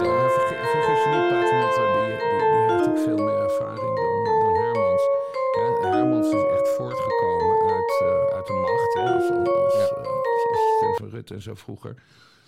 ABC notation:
X:1
M:4/4
L:1/16
Q:1/4=153
K:Ebdor
V:1 name="Vibraphone"
[cc']4 z2 [Bb]2 [=A=a]3 [Ff]3 [Aa]2 | [cc']4 z2 [Bb]2 [=A=a]3 [Ff] [Ee]4 | [dd']4 z2 [cc']2 [Bb]3 [=A=a]3 [Bb]2 | [dd']4 z2 [cc']2 [Bb]3 [Gg] [Ee]4 |
[dd']4 z2 [cc']2 [Bb]3 [=A=a]3 [Bb]2 | [dd']4 z2 [cc']2 [Bb]3 [Gg] [Ff]4 | [dd']4 z2 [cc']2 [Bb]3 [=A=a]3 [Bb]2 |]
V:2 name="Brass ensemble"
[=A,Fc]16- | [=A,Fc]16 | z16 | z16 |
z16 | z16 | z16 |]